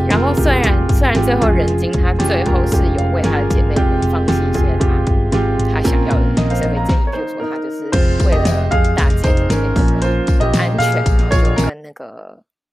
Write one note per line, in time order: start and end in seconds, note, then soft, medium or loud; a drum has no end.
0.00 0.34 C3 medium
0.00 0.11 G#3 medium
0.00 0.11 C4 medium
0.00 0.12 F4 medium
0.00 0.38 G4 loud
0.10 0.33 F1 medium
0.10 0.34 G#3 medium
0.10 0.34 C4 medium
0.10 0.35 F4 medium
0.10 0.35 A#4 medium
0.10 snare loud
0.10 closed hi-hat medium
0.37 0.59 F1 medium
0.37 0.60 G#3 medium
0.37 0.61 C4 medium
0.37 0.61 F4 medium
0.37 0.61 G4 medium
0.37 kick medium
0.37 closed hi-hat medium
0.63 0.85 F1 medium
0.63 1.10 G#3 medium
0.63 1.10 C4 medium
0.63 1.10 F4 medium
0.63 1.10 G4 medium
0.63 kick medium
0.63 closed hi-hat medium
0.89 1.11 G1 medium
0.89 kick medium
0.89 closed hi-hat medium
1.15 1.37 G#1 medium
1.15 1.40 G#3 medium
1.15 1.42 C4 medium
1.15 1.40 F4 medium
1.15 1.42 G4 medium
1.15 snare medium
1.15 closed hi-hat medium
1.42 1.85 F1 medium
1.42 2.16 F3 medium
1.42 2.10 G#3 medium
1.42 2.10 C#4 medium
1.42 2.10 F4 medium
1.42 2.10 G#4 medium
1.42 kick medium
1.42 closed hi-hat medium
1.68 closed hi-hat medium
1.93 2.16 F1 medium
1.93 kick medium
1.93 closed hi-hat medium
2.19 2.42 F1 medium
2.19 2.42 G#3 medium
2.19 2.43 C#4 medium
2.19 2.42 F4 medium
2.19 2.43 G4 medium
2.19 snare medium
2.19 closed hi-hat medium
2.46 2.68 F1 medium
2.46 2.69 G#3 medium
2.46 2.69 C#4 medium
2.46 2.69 F4 medium
2.46 2.69 A#4 medium
2.46 kick medium
2.46 closed hi-hat medium
2.72 2.94 F1 medium
2.72 3.18 G#3 medium
2.72 3.18 C#4 medium
2.72 3.18 F4 medium
2.72 3.19 G4 medium
2.72 kick medium
2.72 closed hi-hat medium
2.98 3.20 F1 medium
2.98 3.23 F5 medium
2.98 closed hi-hat medium
3.24 3.46 G1 medium
3.24 3.70 G#3 medium
3.24 3.70 C#4 medium
3.24 3.70 F4 medium
3.24 3.70 A#4 medium
3.24 3.73 G#5 medium
3.24 snare medium
3.24 closed hi-hat medium
3.50 3.77 G1 medium
3.50 kick medium
3.50 closed hi-hat medium
3.76 3.98 F1 medium
3.76 4.51 C3 medium
3.76 4.22 G#3 medium
3.76 4.22 C4 medium
3.76 4.22 F4 medium
3.76 4.23 G4 loud
3.76 kick loud
3.76 closed hi-hat medium
4.02 4.24 F1 medium
4.02 closed hi-hat medium
4.28 4.51 F1 medium
4.28 4.51 G#3 medium
4.28 4.51 C4 medium
4.28 4.51 F4 medium
4.28 4.51 G4 medium
4.28 snare loud
4.28 closed hi-hat medium
4.54 4.76 F1 medium
4.54 4.78 G#3 medium
4.54 4.78 C4 medium
4.54 4.78 F4 medium
4.54 4.78 G#4 medium
4.54 kick medium
4.54 closed hi-hat medium
4.80 5.03 F1 medium
4.80 5.26 G#3 medium
4.80 5.26 C4 medium
4.80 5.26 F4 medium
4.80 5.26 G4 medium
4.80 kick medium
4.80 closed hi-hat medium
5.07 5.29 G1 medium
5.07 kick medium
5.07 closed hi-hat medium
5.32 5.55 G#1 medium
5.32 5.78 G#3 medium
5.32 5.79 C4 medium
5.32 5.79 F4 medium
5.32 5.79 G4 medium
5.32 snare medium
5.32 closed hi-hat medium
5.59 5.81 G#1 medium
5.59 closed hi-hat medium
5.84 6.07 A#1 medium
5.84 6.59 A#2 medium
5.84 6.59 F3 medium
5.84 6.30 C4 medium
5.84 6.31 C#4 medium
5.84 6.31 F4 medium
5.84 6.11 A#4 medium
5.84 kick loud
5.84 closed hi-hat medium
6.11 6.33 A#1 medium
6.11 kick medium
6.11 closed hi-hat medium
6.37 6.59 A#1 medium
6.37 6.50 A#4 soft
6.37 6.50 D#5 medium
6.37 snare loud
6.37 closed hi-hat medium
6.50 6.75 C5 medium
6.50 6.75 F5 medium
6.50 closed hi-hat soft
6.63 6.85 A#1 medium
6.63 closed hi-hat medium
6.76 7.01 F5 soft
6.76 7.01 A#5 medium
6.89 kick medium
6.89 snare medium
7.07 7.15 C#5 medium
7.13 7.40 D#4 soft
7.13 7.38 C5 medium
7.40 7.90 D#4 medium
7.40 7.94 A#4 medium
7.92 8.15 F1 medium
7.92 8.28 F3 medium
7.92 8.28 G#3 soft
7.92 8.29 C4 medium
7.92 8.30 F4 medium
7.92 8.33 C5 medium
7.92 kick loud
7.92 closed hi-hat medium
7.92 crash medium
8.20 kick medium
8.20 closed hi-hat medium
8.20 tambourine soft
8.32 8.43 F1 medium
8.32 8.70 G4 medium
8.32 8.73 D#5 medium
8.32 closed hi-hat soft
8.45 8.67 F1 medium
8.45 snare loud
8.45 closed hi-hat medium
8.45 tambourine medium
8.71 8.93 F2 medium
8.71 9.21 G#4 medium
8.71 9.20 F5 medium
8.71 kick medium
8.71 closed hi-hat medium
8.84 closed hi-hat soft
8.98 9.19 F1 loud
8.98 kick medium
8.98 closed hi-hat medium
8.98 tambourine soft
9.10 snare soft
9.10 closed hi-hat soft
9.24 9.45 F1 medium
9.24 9.49 D#4 medium
9.24 9.48 C5 medium
9.24 kick medium
9.24 closed hi-hat medium
9.24 tambourine soft
9.37 closed hi-hat soft
9.50 9.71 G#1 loud
9.50 9.77 C#4 medium
9.50 10.03 A#4 medium
9.50 snare loud
9.50 closed hi-hat medium
9.50 tambourine medium
9.76 10.18 A#1 medium
9.76 10.11 F3 medium
9.76 10.11 A#3 soft
9.76 10.12 C#4 medium
9.76 kick medium
9.76 open hi-hat medium
9.76 tambourine soft
9.88 closed hi-hat medium
10.02 10.39 F4 medium
10.02 10.42 C5 medium
10.02 closed hi-hat medium
10.02 tambourine soft
10.27 kick medium
10.27 closed hi-hat medium
10.27 tambourine soft
10.40 10.51 A#1 medium
10.40 10.78 G4 medium
10.40 10.81 D#5 medium
10.40 closed hi-hat soft
10.54 10.75 A#1 medium
10.54 snare loud
10.54 closed hi-hat medium
10.54 tambourine medium
10.78 11.01 A#2 loud
10.78 11.29 G#4 medium
10.78 11.27 F5 loud
10.78 closed hi-hat medium
10.78 tambourine soft
10.92 closed hi-hat soft
11.06 11.27 A#1 loud
11.06 kick medium
11.06 closed hi-hat loud
11.06 tambourine medium
11.19 snare soft
11.19 closed hi-hat soft
11.31 11.53 A#1 loud
11.31 11.57 F4 medium
11.31 11.58 C#5 medium
11.31 kick medium
11.31 closed hi-hat medium
11.31 tambourine medium
11.45 closed hi-hat soft
11.56 11.70 A#1 medium
11.56 11.70 C#4 medium
11.56 11.70 A#4 medium
11.56 snare loud
11.56 closed hi-hat medium
11.56 tambourine medium